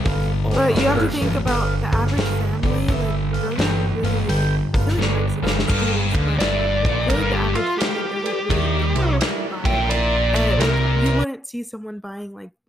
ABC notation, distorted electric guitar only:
X:1
M:4/4
L:1/8
Q:"Swing" 1/4=85
K:Gmix
V:1 name="Distorted electric guitar" clef=bass
[G,,D,]2 [G,,E,] [G,,E,] [G,,D,]2 [G,,D,] [G,,D,] | [G,,D,]2 [G,,E,] [G,,E,] [G,,D,]2 [G,,D,] [G,,D,] | G,, D, G,, _B,, G,, z3 | _E, C, z _B,,3 C,2 |]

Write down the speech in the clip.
Oh, but you have to think about the average family, like, doesn't really like I feel like Mexicans do this, but I feel like the average family doesn't really go out and buy like eh, like you wouldn't see someone buying like